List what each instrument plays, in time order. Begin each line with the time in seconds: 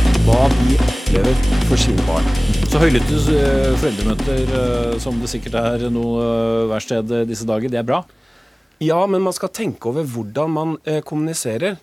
Already playing: detuned saw bass A1
0.05 snare, closed hi-hat
0.14 detuned saw bass A1, kick, closed hi-hat, open hi-hat
0.33 snare, closed hi-hat, open hi-hat
0.43 snare
0.51 snare, closed hi-hat, open hi-hat
0.60 kick
0.69 closed hi-hat, open hi-hat
0.79 snare
0.88 closed hi-hat, open hi-hat
1.06 detuned saw bass E1, closed hi-hat, open hi-hat
1.16 kick
1.24 snare, closed hi-hat, open hi-hat
1.35 closed hi-hat
1.43 detuned saw bass G1, closed hi-hat, open hi-hat
1.52 snare
1.61 detuned saw bass A1, kick, open hi-hat
1.71 snare, closed hi-hat
1.80 snare, closed hi-hat, open hi-hat
1.89 kick
1.98 snare, closed hi-hat, open hi-hat
2.07 kick, closed hi-hat
2.16 detuned saw bass G1, snare, closed hi-hat, open hi-hat
2.26 snare
2.35 detuned saw bass E1, closed hi-hat, open hi-hat
2.53 detuned saw bass E1, closed hi-hat, open hi-hat
2.63 detuned saw bass A1, kick
2.72 snare, closed hi-hat, open hi-hat
2.81 snare
2.90 detuned saw bass E1, closed hi-hat, open hi-hat
2.99 snare, closed hi-hat
3.08 detuned saw bass A1, kick, closed hi-hat, open hi-hat
3.27 snare, closed hi-hat, open hi-hat
3.36 snare
3.45 snare, closed hi-hat, open hi-hat
3.55 kick
3.64 closed hi-hat, open hi-hat
3.73 snare
3.82 closed hi-hat, open hi-hat
4.00 detuned saw bass E1, closed hi-hat, open hi-hat
4.10 kick
4.19 snare, closed hi-hat, open hi-hat
4.28 closed hi-hat
4.37 detuned saw bass G1, closed hi-hat, open hi-hat
4.47 snare
4.55 detuned saw bass A1, kick, open hi-hat
4.65 snare, closed hi-hat
4.74 snare, closed hi-hat, open hi-hat
4.84 kick
4.92 snare, closed hi-hat, open hi-hat
5.02 kick, closed hi-hat
5.11 detuned saw bass G1, snare, closed hi-hat, open hi-hat
5.20 snare
5.29 detuned saw bass E1, closed hi-hat, open hi-hat
5.48 detuned saw bass A1, closed hi-hat, open hi-hat
5.58 kick
5.66 snare, closed hi-hat, open hi-hat
5.75 snare
5.84 closed hi-hat, open hi-hat
5.94 snare, closed hi-hat
6.03 detuned saw bass A1, kick, closed hi-hat, open hi-hat
6.21 snare, closed hi-hat, open hi-hat
6.31 snare
6.39 snare, closed hi-hat, open hi-hat
6.50 kick
6.57 snare, closed hi-hat, open hi-hat
6.67 snare, open hi-hat
6.76 snare, closed hi-hat, open hi-hat
6.86 snare, open hi-hat
6.95 detuned saw bass E1, snare, closed hi-hat, open hi-hat
7.04 snare, open hi-hat
7.13 snare, closed hi-hat, open hi-hat
7.23 closed hi-hat
7.32 detuned saw bass G1, closed hi-hat, open hi-hat
7.41 snare
7.49 detuned saw bass A1, kick, open hi-hat
7.60 snare, closed hi-hat
7.69 snare, closed hi-hat, open hi-hat
7.78 snare, open hi-hat
7.82 snare, open hi-hat
7.87 snare, closed hi-hat, open hi-hat
7.96 kick, closed hi-hat
8.05 detuned saw bass G1, snare, closed hi-hat, open hi-hat
8.15 snare
8.24 detuned saw bass E1, snare, closed hi-hat, open hi-hat
8.42 detuned saw bass A1, snare, closed hi-hat, open hi-hat
8.52 snare, open hi-hat
8.60 detuned saw bass E1, snare, closed hi-hat, open hi-hat
8.70 kick, snare
8.79 snare, closed hi-hat, open hi-hat
8.89 snare, closed hi-hat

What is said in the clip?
hva de opplever for sine barn. Mm. Så høylytte uh, foreldremøter, uh, som det sikkert er noe uh, sted disse dager, det er bra? Ja, men man skal tenke over hvordan man eh, kommuniserer.